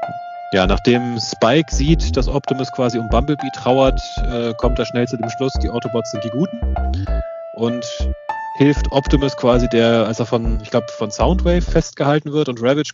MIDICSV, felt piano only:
0, 0, Header, 1, 2, 480
1, 0, Start_track
1, 0, Tempo, 612245
1, 1712, Time_signature, 4, 2, 24, 8
1, 9328, End_track
2, 0, Start_track
2, 0, Title_t, "Felt piano"
2, 0, Program_c, 0, 0
2, 21, Note_on_c, 0, 77, 104
2, 715, Note_off_c, 0, 77, 0
2, 740, Note_on_c, 0, 79, 99
2, 1435, Note_off_c, 0, 79, 0
2, 1940, Note_on_c, 0, 77, 93
2, 2660, Note_on_c, 0, 79, 100
2, 2688, Note_off_c, 0, 77, 0
2, 2900, Note_on_c, 0, 77, 92
2, 2914, Note_off_c, 0, 79, 0
2, 3380, Note_on_c, 0, 74, 86
2, 3401, Note_off_c, 0, 77, 0
2, 3621, Note_on_c, 0, 76, 96
2, 3634, Note_off_c, 0, 74, 0
2, 4101, Note_on_c, 0, 77, 95
2, 4121, Note_off_c, 0, 76, 0
2, 4555, Note_off_c, 0, 77, 0
2, 4582, Note_on_c, 0, 76, 102
2, 4821, Note_on_c, 0, 74, 106
2, 4834, Note_off_c, 0, 76, 0
2, 5275, Note_off_c, 0, 74, 0
2, 5301, Note_on_c, 0, 77, 95
2, 5356, Note_off_c, 0, 77, 0
2, 5540, Note_on_c, 0, 76, 105
2, 5995, Note_off_c, 0, 76, 0
2, 6021, Note_on_c, 0, 74, 96
2, 6501, Note_on_c, 0, 81, 118
2, 6521, Note_off_c, 0, 74, 0
2, 7221, Note_on_c, 0, 74, 94
2, 7249, Note_off_c, 0, 81, 0
2, 7461, Note_on_c, 0, 76, 104
2, 7474, Note_off_c, 0, 74, 0
2, 8421, Note_on_c, 0, 74, 86
2, 8456, Note_off_c, 0, 76, 0
2, 9115, Note_off_c, 0, 74, 0
2, 9328, End_track
0, 0, End_of_file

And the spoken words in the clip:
ja, nachdem Spike sieht, dass Optimus quasi um Bumblebee trauert, äh, kommt er schnell zu dem Schluss, die Autobots sind die Guten und hilft Optimus quasi, der, als er von, ich glaube, von Soundwave festgehalten wird und Ravage